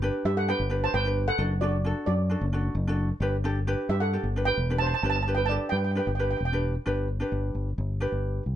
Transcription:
0.02 ukulele D4 G4 B4
0.25 fingered electric bass G2, steel pan G4 E5
0.37 steel pan A4 F#5
0.48 ukulele D4 G4 B4, steel pan B4 G5
0.60 fingered electric bass G1
0.70 ukulele D4 G4 B4
0.84 steel pan C5 A5
0.94 fingered electric bass G1, steel pan B4 G5
1.05 ukulele D4 G4 B4
1.28 steel pan A4 F#5
1.38 fingered electric bass F#1, ukulele D4 F#4 A4
1.61 ukulele D4 F#4 A4, steel pan F#4 D5
1.85 ukulele D4 F#4 A4
2.06 fingered electric bass F#2, steel pan F#4 D5
2.30 ukulele D4 F#4 A4
2.41 fingered electric bass F#1
2.53 ukulele D4 F#4 A4
2.75 fingered electric bass F#1
2.87 ukulele D4 F#4 A4
3.20 fingered electric bass G1, ukulele D4 G4 B4
3.44 ukulele D4 G4 A4
3.67 ukulele D4 G4 B4
3.89 fingered electric bass G2, steel pan G4 E5
4.00 steel pan A4 F#5
4.13 ukulele D4 G4 A4
4.23 fingered electric bass G1
4.36 ukulele D4 G4 B4
4.45 steel pan B4 G5
4.57 fingered electric bass E1
4.70 ukulele D4 G4 B4
4.78 steel pan C5 A5
4.87 steel pan A5
4.94 steel pan A5
5.03 fingered electric bass G1, ukulele D4 G4 B4, steel pan A5
5.10 steel pan A5
5.16 steel pan A5
5.23 steel pan A5
5.28 ukulele D4 G4 B4
5.35 steel pan B4 G5
5.46 ukulele D4, steel pan D5 A5
5.50 ukulele G4 A4
5.69 fingered electric bass G2, steel pan B4 G5
5.77 steel pan G5
5.84 steel pan G5
5.91 ukulele D4, steel pan G5
5.96 ukulele G4 B4, steel pan G5
6.07 fingered electric bass G1, steel pan G5
6.15 steel pan G5
6.19 ukulele D4 G4 B4
6.24 steel pan G5
6.31 steel pan G5
6.37 fingered electric bass E1, steel pan G5
6.45 steel pan G5
6.53 ukulele D4 G4 B4
6.86 fingered electric bass G1, ukulele D4 G4 B4
7.20 ukulele D4 G4 B4
7.32 fingered electric bass G1
7.55 fingered electric bass G1
7.78 fingered electric bass G1
8.00 ukulele D4 G4 B4
8.12 fingered electric bass G1
8.46 fingered electric bass C2

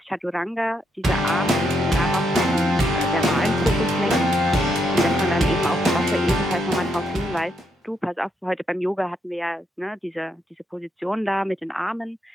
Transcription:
1.05 picked electric bass G1, overdriven electric guitar G2 D3 G3, kick, ride
1.27 ride
1.48 picked electric bass F1, overdriven electric guitar F2 C3 F3, snare, ride
1.70 ride
1.91 picked electric bass G1, overdriven electric guitar G2 D3 G3, kick, ride
2.14 ride
2.35 picked electric bass F2, overdriven electric guitar F3 C4 F4, snare, ride
2.57 ride
2.79 overdriven electric guitar G2 D3 G3, kick, ride
3.01 ride
3.22 picked electric bass F1, overdriven electric guitar F2 C3 F3, snare, ride
3.35 snare
3.45 ride
3.57 snare
3.66 picked electric bass G1, overdriven electric guitar G2 D3 G3, kick, ride
3.88 ride
4.09 picked electric bass F2, overdriven electric guitar F3 C4 F4, snare, ride
4.32 ride
4.53 picked electric bass G1, overdriven electric guitar G2 D3 G3, kick, crash
4.76 ride
4.97 picked electric bass F1, overdriven electric guitar F2 C3 F3, snare, ride
5.09 snare
5.19 ride
5.41 picked electric bass G1, overdriven electric guitar G2 D3 G3, kick, ride
5.63 ride
5.84 picked electric bass F2, overdriven electric guitar F3 C4 F4, snare, ride
6.07 ride
6.27 picked electric bass G1, overdriven electric guitar G2 D3 G3, kick, ride
6.51 ride
6.71 picked electric bass F1, overdriven electric guitar F2 C3 F3, snare, ride
6.84 snare
6.94 ride
7.05 snare
7.15 picked electric bass G1, overdriven electric guitar G2 D3 G3, kick, ride
7.37 ride
7.58 picked electric bass F1, overdriven electric guitar F2 C3 F3, snare, ride
7.81 snare
7.92 snare

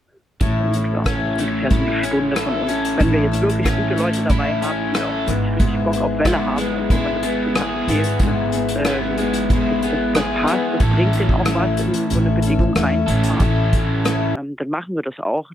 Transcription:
0.40 upright bass A1, steel-string acoustic guitar A2 A3 C#4 E4 A4, kick, closed hi-hat
0.72 steel-string acoustic guitar C#4 E4 A4, closed hi-hat
1.04 steel-string acoustic guitar A3 C#4 E4 A4, kick, cross-stick, closed hi-hat
1.38 overdriven electric guitar A3, steel-string acoustic guitar C#4 E4 A4, closed hi-hat
1.70 steel-string acoustic guitar A2 A3 C#4 E4 A4, kick, closed hi-hat
2.02 steel-string acoustic guitar C#4 E4 A4, closed hi-hat
2.35 steel-string acoustic guitar A3 C#4 E4 A4, cross-stick, closed hi-hat
2.67 steel-string acoustic guitar C#4 E4 A4, closed hi-hat
2.85 closed hi-hat
2.99 upright bass A1, steel-string acoustic guitar A2 A3 C#4 E4 A4, kick, closed hi-hat
3.32 steel-string acoustic guitar C#4 E4 A4, closed hi-hat
3.49 closed hi-hat
3.63 steel-string acoustic guitar A3 C#4 E4 A4, kick, cross-stick, closed hi-hat
3.96 overdriven electric guitar A3, steel-string acoustic guitar C#4 E4 A4, closed hi-hat
4.13 closed hi-hat
4.30 steel-string acoustic guitar A2 A3 C#4 E4 A4, kick, closed hi-hat
4.62 steel-string acoustic guitar C#4 E4 A4, closed hi-hat
4.94 steel-string acoustic guitar A3 C#4 E4 A4, cross-stick, closed hi-hat
5.26 upright bass G#1, overdriven electric guitar G#2, steel-string acoustic guitar B3 E4 G#4, closed hi-hat
5.59 overdriven electric guitar G#2, steel-string acoustic guitar G#3 B3 E4 G#4, kick, closed hi-hat
5.92 steel-string acoustic guitar B3 E4 G#4, closed hi-hat
6.25 steel-string acoustic guitar G#3 B3 E4 G#4, kick, cross-stick, closed hi-hat
6.56 overdriven electric guitar G#3, steel-string acoustic guitar B3 E4 G#4, closed hi-hat
6.90 steel-string acoustic guitar G#3 B3 E4 G#4, kick, closed hi-hat
7.23 steel-string acoustic guitar B3 E4 G#4, closed hi-hat
7.55 steel-string acoustic guitar G#3 B3 E4 G#4, cross-stick, closed hi-hat
7.88 upright bass G#1, steel-string acoustic guitar B3 E4 G#4, closed hi-hat
8.04 closed hi-hat
8.19 overdriven electric guitar G#2, steel-string acoustic guitar G#3 B3 E4 G#4, kick, closed hi-hat
8.52 steel-string acoustic guitar B3 E4 G#4, closed hi-hat
8.69 closed hi-hat
8.85 steel-string acoustic guitar G#3 B3 E4 G#4, cross-stick, closed hi-hat
9.18 overdriven electric guitar G#3, steel-string acoustic guitar B3 E4 G#4, closed hi-hat
9.33 closed hi-hat
9.50 steel-string acoustic guitar G#3 B3 E4 G#4, kick, closed hi-hat
9.83 overdriven electric guitar B3, steel-string acoustic guitar E4 G#4, closed hi-hat
9.87 steel-string acoustic guitar B3
10.15 steel-string acoustic guitar G#3 B3 E4 G#4, cross-stick, closed hi-hat
10.47 steel-string acoustic guitar E4 G#4, closed hi-hat
10.52 steel-string acoustic guitar B3
10.80 upright bass A1, steel-string acoustic guitar A2 A3 C#4 E4 A4, overdriven electric guitar E3, kick, closed hi-hat
11.13 steel-string acoustic guitar C#4 E4 A4, closed hi-hat
11.29 kick
11.45 steel-string acoustic guitar A2 A3 C#4 E4 A4, cross-stick, closed hi-hat
11.77 steel-string acoustic guitar E4 A4, closed hi-hat
11.81 steel-string acoustic guitar C#4
11.94 closed hi-hat
12.10 upright bass A1, steel-string acoustic guitar A3 C#4 E4 A4, closed hi-hat
12.42 steel-string acoustic guitar E4 A4, closed hi-hat
12.46 steel-string acoustic guitar C#4
12.59 kick
12.75 upright bass E2, steel-string acoustic guitar A2 A3 C#4 E4 A4, cross-stick, closed hi-hat
13.08 upright bass A1, overdriven electric guitar A2 E3 A3, steel-string acoustic guitar C#4 E4 A4, closed hi-hat
13.23 closed hi-hat
13.40 upright bass A1, steel-string acoustic guitar A2 A3 C#4 E4 A4, overdriven electric guitar E3, kick, closed hi-hat
13.73 steel-string acoustic guitar C#4 E4 A4, kick, closed hi-hat
14.05 steel-string acoustic guitar A2 A3 C#4 E4 A4, cross-stick, closed hi-hat

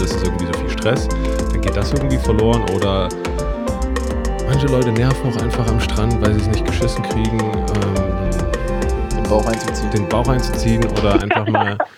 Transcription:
Already playing: ambient pad A3 E4 A4 C5, synth keys A#4
0.04 closed hi-hat
0.07 felt piano A3, kick, cross-stick, closed hi-hat
0.11 cross-stick, closed hi-hat, open hi-hat
0.14 cross-stick, closed hi-hat
0.18 cross-stick, closed hi-hat
0.21 synth keys A4, closed hi-hat
0.25 felt piano G3, closed hi-hat
0.39 felt piano C4, closed hi-hat
0.53 felt piano C4, kick, cross-stick, closed hi-hat
0.68 felt piano A3
0.82 felt piano G3, closed hi-hat
0.96 felt piano E3, kick
1.09 analog synth bass A1, felt piano C4, synth keys C5, closed hi-hat
1.25 felt piano A3, finger snap, closed hi-hat
1.28 closed hi-hat
1.32 closed hi-hat
1.36 closed hi-hat
1.39 felt piano A3, kick, closed hi-hat
1.43 closed hi-hat
1.46 closed hi-hat
1.50 closed hi-hat
1.53 felt piano E4, closed hi-hat
1.63 synth keys D5, closed hi-hat
1.68 analog synth bass C2, felt piano G4, cross-stick, closed hi-hat
1.72 closed hi-hat
1.82 felt piano E3, finger snap, kick, closed hi-hat
1.92 kick
1.96 analog synth bass E1, felt piano E3, cross-stick, closed hi-hat
2.01 kick
2.10 analog synth bass C2, felt piano E3, open hi-hat
2.24 analog synth bass C2, felt piano A#3, ambient pad C4, synth keys A#4, closed hi-hat
2.39 felt piano A#3, kick, cross-stick, closed hi-hat
2.52 felt piano G3, synth keys A4, closed hi-hat
2.68 felt piano F3, finger snap, closed hi-hat
2.71 closed hi-hat
2.75 closed hi-hat
2.78 kick, cross-stick, closed hi-hat
2.82 felt piano C4, closed hi-hat
2.88 ambient pad G4
2.93 felt piano A#3, ambient pad D5
3.11 felt piano F3, closed hi-hat
3.25 finger snap, kick, closed hi-hat, struck metal
3.38 analog synth bass G1, felt piano C4, synth keys D5, closed hi-hat
3.54 felt piano A#3
3.66 analog synth bass C2, felt piano G3, synth keys C5, kick, open hi-hat
3.82 felt piano C4, ambient pad G5, closed hi-hat
3.96 felt piano A#3, cross-stick, closed hi-hat
4.00 closed hi-hat
4.03 closed hi-hat
4.07 kick, closed hi-hat
4.11 felt piano A#3, closed hi-hat
4.25 analog synth bass G1, felt piano G3, cross-stick, closed hi-hat
4.39 felt piano F3, closed hi-hat
4.52 analog synth bass C2, felt piano C4, synth keys A#4, kick, closed hi-hat
4.68 felt piano A#3, cross-stick, open hi-hat
4.81 felt piano F3, synth keys A4, closed hi-hat
4.96 finger snap, kick, closed hi-hat
5.11 felt piano C4, cross-stick, closed hi-hat
5.25 felt piano A#3
5.39 felt piano G3, kick, closed hi-hat
5.53 felt piano C4, struck metal
5.67 analog synth bass C2, felt piano A#3, synth keys G4, closed hi-hat
5.82 felt piano A#3, kick, closed hi-hat
5.89 finger snap
5.96 felt piano G3, closed hi-hat
6.11 felt piano F3, closed hi-hat
6.24 analog synth bass F2, felt piano C4, synth keys E4, kick, cross-stick, closed hi-hat
6.39 felt piano A#3, finger snap, closed hi-hat
6.53 analog synth bass G1, felt piano F3, cross-stick, closed hi-hat
6.68 analog synth bass F2, felt piano F3, kick, open hi-hat, struck metal
6.81 analog synth bass F1, felt piano A3, ambient pad F4, synth keys C5, closed hi-hat
6.96 felt piano G3, cross-stick, closed hi-hat
7.09 felt piano F3, synth keys A4, ambient pad C5, kick, closed hi-hat
7.25 felt piano A3, finger snap, closed hi-hat
7.39 felt piano G3, cross-stick, closed hi-hat
7.53 felt piano G3, kick
7.68 felt piano F3, closed hi-hat
7.75 finger snap
7.82 felt piano E3, closed hi-hat, struck metal
7.95 analog synth bass C2, felt piano A3, synth keys D5, ambient pad A5, kick, closed hi-hat
8.11 felt piano G3, ambient pad G5
8.25 analog synth bass F1, felt piano E3
8.32 open hi-hat
8.39 felt piano E3, kick, closed hi-hat
8.52 felt piano A3, synth keys C5, cross-stick, closed hi-hat
8.68 felt piano G3, closed hi-hat
8.81 analog synth bass C2, felt piano F3, synth keys G4, kick, cross-stick, closed hi-hat
8.89 closed hi-hat
8.96 felt piano A3
9.11 analog synth bass F1, felt piano G3, closed hi-hat
9.25 felt piano G3, kick, open hi-hat
9.39 felt piano F3, closed hi-hat
9.43 closed hi-hat
9.46 closed hi-hat
9.50 finger snap, closed hi-hat
9.54 felt piano E3, closed hi-hat
9.57 closed hi-hat
9.61 closed hi-hat
9.64 cross-stick, closed hi-hat
9.68 felt piano A3, kick, closed hi-hat
9.82 felt piano G3, closed hi-hat
9.96 felt piano E3, closed hi-hat
10.11 felt piano E3, finger snap, kick, closed hi-hat, struck metal
10.25 analog synth bass F1, felt piano A3, closed hi-hat
10.39 felt piano G3, closed hi-hat
10.43 closed hi-hat
10.46 closed hi-hat
10.50 closed hi-hat
10.53 felt piano A3, kick, closed hi-hat
10.68 felt piano A3, open hi-hat
10.82 felt piano E3, cross-stick, closed hi-hat, high tom
10.89 closed hi-hat
10.96 felt piano A3, finger snap, kick, snare
11.11 felt piano E3, finger snap, cross-stick, closed hi-hat

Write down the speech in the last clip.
das ist irgendwie so viel Stress, dann geht das irgendwie verloren oder manche Leute nerven auch einfach am Strand, weil sie es nicht geschissen kriegen. Ähm, dann den Bauch einzuziehen. Den Bauch einzuziehen oder einfach mal